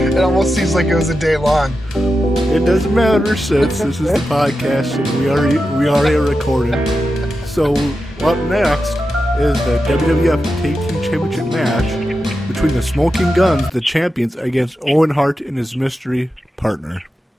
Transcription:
Already playing: A#1
0.00 E3 A#3 C4 D4 E4 G4 C5
0.11 C2, ride
0.42 ride
0.56 D2, snare, hi-hat pedal, ride
0.61 G3 D4 E4 G4
0.90 G3 D4 E4 G4
1.00 G1, ride
1.45 A1, snare, hi-hat pedal, ride
1.91 B1, ride
1.95 G3 B3 D4 G4
2.23 B3 F4 G4 B4
2.36 C2, snare, hi-hat pedal, ride
2.66 D3 A3 C4 F4, ride
2.80 D2, ride
2.85 G3 G4
3.11 D2 F3 C4 D4 F4
3.25 F2, snare, hi-hat pedal, ride
3.40 D2
3.56 C2 G3 B3 F4 A4
3.70 G2, ride
3.86 F2
4.02 D2
4.15 B2, snare, hi-hat pedal, ride
4.46 snare, ride
4.59 C3 F3 B3 D#4, ride
4.91 E3 A#3 D4 G4
5.05 A2, snare, hi-hat pedal, ride
5.10 A#4
5.20 G2
5.36 E2 E3 A#3 D4 D5, ride
5.50 G2, ride
5.56 E5
5.81 G2 D5
5.95 D2, snare, hi-hat pedal, ride
5.99 C5
6.26 A4, ride
6.40 C#2 A#4, ride
6.72 G3 A#3 E4
6.85 A#1, snare, hi-hat pedal, ride
7.16 ride
7.30 G1, ride
7.75 F#1, snare, hi-hat pedal, ride
8.05 F#1
8.19 G1 G3 B3 F4 A4, ride
8.25 B4
8.54 C5
8.64 A1, snare, hi-hat pedal, ride
8.70 D5
8.95 E5, ride
9.09 B1, ride
9.14 F5
9.43 E5
9.54 C2, snare, hi-hat pedal, ride
9.59 D5
9.85 G3 B3 F4 A4 C5, ride
9.99 D2 G3 B3 F4 A4, ride
10.03 B4
10.33 D4
10.44 F2 F4, snare, hi-hat pedal, ride
10.75 A4, ride
10.89 G2, ride
10.95 B4
11.22 G4
11.34 B2, hi-hat pedal
11.40 F4
11.50 snare
11.64 G3 C4 E4 G4, snare
11.79 A2, kick, crash
12.24 G2, snare, hi-hat pedal, ride
12.54 G3 C4 E4, ride
12.69 C2, ride
13.14 E2 F5, snare, hi-hat pedal, ride
13.45 D#5, snare
13.58 D2, ride
13.63 E5

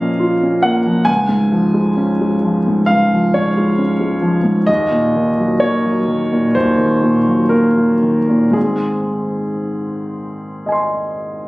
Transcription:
Already playing: A#2 F3 A#3 C#4 F4 D#5 F5
0.19 F4
0.43 C#4
0.62 A#3 F#5
0.85 F3
1.05 C#2 G#5
1.28 G#2
1.52 F3
1.74 G#3
1.97 C#4
2.21 G#3
2.43 F3
2.68 G#2
2.86 C#2 F5
3.13 F3
3.34 G#2 C#5
3.57 G#3
3.78 C#4
4.00 G#3
4.22 F3
4.44 G#2
4.66 D#2 D#5
4.91 A#2
5.16 D#3
5.39 F#3
5.60 A#3 C#5
5.85 F#3
6.08 D#3
6.33 A#2
6.55 D#2 C5
6.78 D#3
7.02 A#2
7.27 F#3
7.49 A#3 A#4
7.76 F#3
8.02 D#3
8.29 A#2
8.51 G#2 D#3 G#3 C4 G#4
10.66 D#5 G#5
10.72 C6

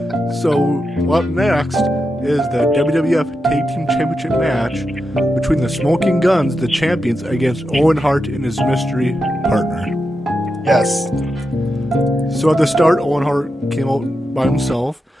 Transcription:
Already playing: A#2 F3 D4 F4 A#4 D5
0.13 A#2 F5
0.55 F3 G5
0.96 F2
1.37 C3
1.74 C5 D5 G5
1.78 A3
2.18 C4
2.39 F5
2.59 D4 A4 D5
3.03 C4
3.45 C3 F5
3.87 C4 F5
4.29 C2 G4 C5 E5
4.72 G2
5.14 C3 G4 D5
5.56 E3
5.79 C5
6.00 G3 G4 C5 E5
6.43 E3
6.86 G2
7.31 E3
7.73 C#2
8.15 G#2
8.58 C#3 D#5 F5 G#5
9.02 F3
9.21 G5
9.44 G#3 G#4 F5
9.86 F3
10.26 G#2 G#5
10.67 F3 A#4 G5
10.71 C5
11.12 C#2
11.52 A#2
11.91 C#3 A#4 F5
11.95 C5
12.35 C#4
12.53 E5
12.74 F4 A#4 C5 F5
13.19 C#4
13.62 A#2
14.02 C#4
14.44 C2

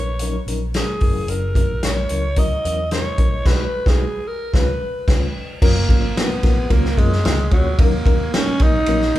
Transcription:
Already playing: A#1 C#5
0.19 F#3 C#4 D#4 A#4, closed hi-hat
0.47 A#1 F#3 C#4 D#4 A#4, closed hi-hat
0.74 F#3 C#4 D#4 G#4 A#4, snare, closed hi-hat
1.00 F#1 F#3 C#4 E4 A#4, kick, open hi-hat
1.15 F1
1.28 F#1 A#4, closed hi-hat
1.55 F#3 C#4 E4 A#4, kick, closed hi-hat
1.69 A#1
1.83 A#1 F#3 C#4 E4 A#4 C#5, snare, closed hi-hat
2.09 C#2 F#3 C#4 E4 A#4, closed hi-hat
2.36 F#3 C#4 E4 A#4 D#5, kick, closed hi-hat
2.65 E2 F#3 C#4 E4 A#4, closed hi-hat
2.91 F#3 C#4 E4 A#4 C#5, snare, closed hi-hat
3.18 A#1 F#3 C#4 E4 A#4, kick, closed hi-hat
3.45 B1 G#3 D#4 F#4 B4, kick, snare, crash
3.86 B1 G#3 D#4 F#4 G#4 B4, kick, snare
4.28 A#4
4.53 C#2 G#3 C#4 F4 B4, kick, snare
5.08 C#2 G#3 C#4 F4 B4, kick, snare, crash
5.62 F#1 F#3 A#3 C#4 F4 A#4, kick, crash
5.89 G#1 F#3 A#3 C#4 F4 A#4, kick, ride
6.17 F#3 A#3 B3 C#4 F4 A#4, snare, ride
6.30 muted fingered electric bass stroke
6.43 A#1 F#3 A#3 C#4 F4 A#4, kick, snare, ride
6.70 C#2 F#3 A#3 C#4 F4 A#4, kick, ride
6.85 snare
6.97 F#2 F#3 G#3 A#3 C#4 F4 A#4, kick, ride
7.12 snare
7.25 C#2 F#3 A#3 C#4 F4 A#4, snare, ride
7.51 D2 F#3 A#3 C#4 F4 C#5, kick, ride
7.79 D#2 F#3 A#3 C#4 D#4 A#4, kick, ride
8.06 D#2 F#3 A#3 C#4 D#4 A#4, kick, ride
8.34 F#3 A#3 C#4 D#4 A#4, snare, ride
8.47 muted fingered electric bass stroke
8.60 A#1 F#3 A#3 C#4 D#4 A#4, kick, ride
8.86 A#1 F#3 A#3 C#4 D#4 A#4, ride
9.02 snare
9.15 D#3

